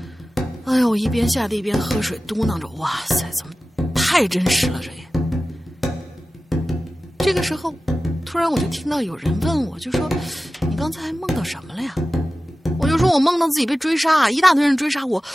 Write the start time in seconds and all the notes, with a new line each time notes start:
0.03 high conga
0.20 high conga
0.37 high conga
0.54 high conga
0.72 high conga
0.88 high conga
1.05 high conga
1.22 high conga
1.40 high conga
1.57 high conga
1.74 high conga
1.91 high conga
2.09 high conga
2.25 high conga
2.43 high conga
2.76 high conga
2.94 high conga
3.11 high conga
3.28 high conga
3.45 high conga
3.61 high conga
3.78 high conga
3.96 high conga
4.13 high conga
4.29 high conga
4.46 high conga
4.63 high conga
4.81 high conga
4.98 high conga
5.15 high conga
5.32 high conga
5.50 high conga
5.66 high conga
5.83 high conga
6.01 high conga
6.18 high conga
6.35 high conga
6.52 high conga
6.69 high conga
6.87 high conga
7.03 high conga
7.20 high conga
7.37 high conga
7.53 high conga
7.71 high conga
7.88 high conga
8.05 high conga
8.23 high conga
8.40 high conga
8.57 high conga
8.75 high conga
8.91 high conga
9.09 high conga
9.26 high conga
9.42 high conga
9.60 high conga
9.76 high conga
9.94 high conga
10.11 high conga
10.28 high conga
10.45 high conga
10.62 high conga
10.78 high conga
10.95 high conga
11.12 high conga
11.29 high conga
11.46 high conga
11.63 high conga
11.80 high conga
11.97 high conga
12.14 high conga
12.31 high conga
12.48 high conga
12.65 high conga
12.82 high conga
12.99 low conga